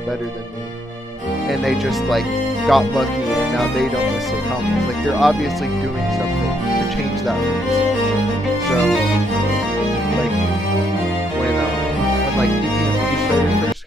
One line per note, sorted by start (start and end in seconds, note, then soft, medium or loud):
0.00 0.43 A#2 soft
0.00 0.46 A#2 soft
0.00 0.54 F3 medium
0.00 1.17 A#3 soft
0.00 1.18 D4 soft
0.00 0.51 F4 soft
0.00 0.18 D5 soft
0.00 0.18 F5 soft
0.19 0.53 D5 soft
0.19 0.51 F5 soft
0.52 1.11 A#2 soft
0.52 1.14 A#2 medium
0.52 0.86 D5 soft
0.52 0.85 F5 soft
0.86 1.21 D5 soft
0.86 1.21 F5 medium
1.19 1.53 D#2 medium
1.19 1.52 D#2 medium
1.19 1.54 D#2 medium
1.19 1.57 G3 medium
1.19 2.19 A#3 medium
1.19 2.53 C4 medium
1.19 2.52 D#4 medium
1.19 1.53 G4 medium
1.19 1.53 G5 loud
1.55 1.89 G1 medium
1.55 1.86 G2 medium
1.55 1.89 G2 medium
1.55 1.91 G#3 medium
1.55 1.89 G#4 medium
1.55 1.89 G#5 loud
1.89 2.23 A#1 medium
1.89 2.20 A#2 medium
1.89 2.23 A#2 medium
1.89 2.26 A#3 medium
1.89 2.23 A#4 medium
1.89 2.23 A#5 medium
2.23 2.57 G#1 medium
2.23 2.54 G#2 medium
2.23 2.57 G#2 medium
2.23 2.56 C4 medium
2.23 2.58 C5 medium
2.23 2.57 C6 loud
2.54 2.90 G1 medium
2.54 2.90 G2 medium
2.54 2.87 G2 medium
2.54 3.86 A#3 medium
2.54 2.73 A#3 medium
2.54 3.87 D#4 medium
2.54 2.73 A#4 medium
2.54 2.73 A#5 loud
2.58 3.24 A#3 medium
2.73 2.90 G#3 medium
2.73 2.90 G#4 medium
2.73 2.90 G#5 medium
2.89 3.24 C2 medium
2.89 3.23 C3 medium
2.89 3.21 C3 medium
2.89 3.09 A#3 medium
2.89 3.07 A#4 medium
2.89 3.07 A#5 loud
3.07 3.23 C4 medium
3.07 3.24 C5 medium
3.07 3.24 C6 medium
3.23 3.57 D#2 medium
3.23 3.54 D#3 medium
3.23 3.57 D#3 medium
3.23 3.91 A#3 medium
3.23 3.57 D4 loud
3.23 3.58 D5 loud
3.23 3.56 D6 loud
3.57 3.91 C2 medium
3.57 3.88 C3 medium
3.57 3.92 C3 medium
3.57 3.65 D#4 medium
3.57 3.75 D#5 medium
3.57 3.74 D#6 loud
3.75 3.91 A#3 medium
3.75 3.82 A#4 medium
3.75 3.92 A#5 loud
3.88 4.24 G#1 medium
3.88 4.22 G#2 medium
3.88 4.25 G#2 medium
3.88 6.55 C4 medium
3.88 4.10 C4 medium
3.88 6.55 F4 medium
3.88 4.08 C5 loud
3.88 4.08 C6 loud
3.92 4.59 C4 medium
4.08 4.27 D4 medium
4.08 4.25 D5 medium
4.08 4.26 D6 loud
4.24 4.58 G1 medium
4.24 4.58 G2 medium
4.24 4.56 G2 medium
4.24 4.42 C4 medium
4.24 4.42 C5 medium
4.24 4.42 C6 loud
4.43 4.58 A#3 medium
4.43 4.59 A#4 medium
4.43 4.59 A#5 loud
4.58 4.92 F1 medium
4.58 4.92 F2 medium
4.58 4.90 F2 medium
4.58 4.77 G#3 medium
4.58 5.27 D4 medium
4.58 4.76 G#4 medium
4.58 4.76 G#5 loud
4.76 4.92 C4 medium
4.76 4.83 C5 medium
4.76 4.93 C6 medium
4.92 5.26 D#2 medium
4.92 5.23 D#2 medium
4.92 4.99 A#3 medium
4.92 5.10 A#4 medium
4.92 5.10 A#5 loud
5.09 5.42 G#3 medium
5.09 5.43 G#4 medium
5.09 5.43 G#5 loud
5.26 5.59 F1 medium
5.26 5.57 F2 medium
5.26 5.60 F2 medium
5.26 5.93 C4 medium
5.43 5.62 F3 medium
5.43 5.60 F4 medium
5.43 5.61 F5 medium
5.60 5.93 G1 medium
5.60 5.90 G2 medium
5.60 5.93 G2 medium
5.60 5.93 G3 medium
5.60 5.94 G4 medium
5.60 5.93 G5 medium
5.92 6.26 G#1 medium
5.92 6.24 G#2 medium
5.92 6.27 G#2 medium
5.92 6.62 F3 medium
5.92 6.60 C4 medium
5.92 6.59 F4 medium
5.92 6.60 F5 loud
6.27 6.60 C2 medium
6.27 6.58 C3 medium
6.27 6.61 C3 medium
6.58 6.93 A#1 medium
6.58 6.94 A#2 medium
6.58 6.91 A#2 medium
6.58 6.95 G3 medium
6.58 7.90 D4 medium
6.58 7.26 D4 medium
6.58 7.91 F4 medium
6.58 6.94 G4 loud
6.58 6.94 G5 loud
6.94 7.27 G1 medium
6.94 7.27 G2 medium
6.94 7.25 G2 medium
6.94 7.29 G#3 medium
6.94 7.28 G#4 medium
6.94 7.28 G#5 medium
7.27 7.61 F1 medium
7.27 7.61 F2 medium
7.27 7.59 F2 medium
7.27 7.63 A#3 medium
7.27 7.93 D4 medium
7.27 7.61 A#4 medium
7.27 7.62 A#5 loud
7.61 7.94 G1 medium
7.61 7.94 G2 medium
7.61 7.92 G2 medium
7.61 7.96 C4 loud
7.61 7.95 C5 loud
7.61 7.95 C6 loud
7.91 8.28 G#1 medium
7.91 8.28 G#2 medium
7.91 9.23 A#3 medium
7.91 8.13 A#3 loud
7.91 9.24 D4 medium
7.91 9.26 D4 medium
7.91 9.25 F4 medium
7.91 8.11 A#5 loud
7.95 8.26 G#2 medium
7.95 8.12 A#4 medium
8.11 8.27 G#3 medium
8.11 8.29 G#4 medium
8.11 8.29 G#5 loud
8.28 8.62 G1 medium
8.28 8.59 G2 medium
8.28 8.62 G2 medium
8.28 8.35 A#3 medium
8.28 8.46 A#4 medium
8.28 8.35 A#5 loud
8.44 8.51 C4 medium
8.44 8.52 C5 medium
8.44 8.63 C6 loud
8.61 8.95 F1 medium
8.61 8.95 F2 medium
8.61 8.93 F2 medium
8.61 8.78 D4 loud
8.61 8.69 D5 loud
8.61 8.79 D6 loud
8.78 8.96 F4 medium
8.78 8.86 F5 medium
8.78 8.96 F6 loud
8.94 9.29 G#1 medium
8.94 9.28 G#2 medium
8.94 9.26 G#2 medium
8.94 9.13 D#4 medium
8.94 9.11 D#5 medium
8.94 9.12 D#6 loud
9.12 9.28 G#3 medium
9.12 9.29 G#4 medium
9.12 9.30 G#5 loud
9.25 9.62 G2 medium
9.25 11.90 A#3 medium
9.25 9.45 A#3 medium
9.25 11.91 D#4 medium
9.25 11.25 D#4 medium
9.25 11.92 G4 medium
9.25 9.45 A#4 loud
9.25 9.45 A#5 loud
9.29 9.62 G1 medium
9.29 9.60 G2 medium
9.45 9.64 C4 medium
9.45 9.62 C5 medium
9.45 9.62 C6 loud
9.61 9.96 A#1 medium
9.61 9.95 A#2 medium
9.61 9.93 A#2 medium
9.61 9.81 A#3 medium
9.61 9.78 A#4 loud
9.61 9.79 A#5 loud
9.79 9.95 G#3 medium
9.79 9.96 G#4 medium
9.79 9.96 G#5 loud
9.94 10.30 D2 medium
9.94 10.29 D3 medium
9.94 10.26 D3 medium
9.94 10.13 G3 loud
9.94 10.13 G4 loud
9.94 10.12 G5 loud
10.12 10.30 A#3 medium
10.12 10.30 A#4 medium
10.12 10.29 A#5 loud
10.28 10.62 F2 medium
10.28 10.62 F3 medium
10.28 10.60 F3 medium
10.28 10.45 G#3 loud
10.28 10.47 G#4 loud
10.28 10.45 G#5 loud
10.44 10.97 G3 medium
10.44 10.96 G4 medium
10.44 10.96 G5 loud
10.62 10.96 G2 medium
10.62 10.95 G3 medium
10.62 10.93 G3 medium
10.95 11.30 F2 medium
10.95 11.29 F3 medium
10.95 11.30 F3 medium
10.95 11.27 F3 medium
10.95 11.31 F4 medium
10.95 11.28 F5 loud
11.29 11.63 D#2 medium
11.29 11.60 D#3 medium
11.29 11.98 D#3 medium
11.29 11.63 D#3 medium
11.29 11.96 D#4 loud
11.29 11.96 F4 medium
11.29 11.96 D#5 loud
11.63 11.96 D2 medium
11.63 11.97 D3 medium
11.63 11.93 D3 medium
11.92 12.29 C2 loud
11.92 13.23 C4 medium
11.92 13.25 D#4 medium
11.92 13.25 G4 medium
11.96 12.30 C3 loud
11.96 12.27 C3 medium
11.96 12.30 G3 medium
11.96 12.62 D#4 medium
11.96 12.30 G4 loud
11.96 12.29 G5 loud
12.30 12.63 A#1 medium
12.30 12.60 A#2 medium
12.30 12.63 A#2 medium
12.30 12.63 G#3 medium
12.30 12.63 G#4 loud
12.30 12.63 G#5 loud
12.63 12.96 G#1 medium
12.63 12.96 G#2 medium
12.63 12.93 G#2 medium
12.63 12.96 A#3 loud
12.63 13.29 D#4 medium
12.63 12.97 A#4 loud
12.63 12.96 A#5 loud
12.95 13.30 G1 medium
12.95 13.30 G2 medium
12.95 13.27 G2 medium
12.95 13.32 C4 loud
12.95 13.29 C5 loud
12.95 13.30 C6 loud
13.25 13.72 C4 medium
13.25 13.72 D#4 medium
13.25 13.72 F4 medium
13.29 13.63 F1 loud
13.29 13.60 F2 medium
13.29 13.63 F2 medium
13.29 13.47 A#3 loud
13.29 13.72 D4 medium
13.29 13.47 A#4 loud
13.29 13.37 A#5 loud
13.47 13.64 G#3 medium
13.47 13.63 G#4 medium
13.47 13.64 G#5 loud
13.63 13.72 G#1 medium
13.63 13.72 G#2 medium
13.63 13.72 A#3 loud
13.63 13.72 A#4 loud
13.63 13.72 A#5 loud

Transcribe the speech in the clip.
better than me and they just like got lucky and now they don't miss their combos. Like they're obviously doing something to change that for themselves. So like when um when like PPMD started first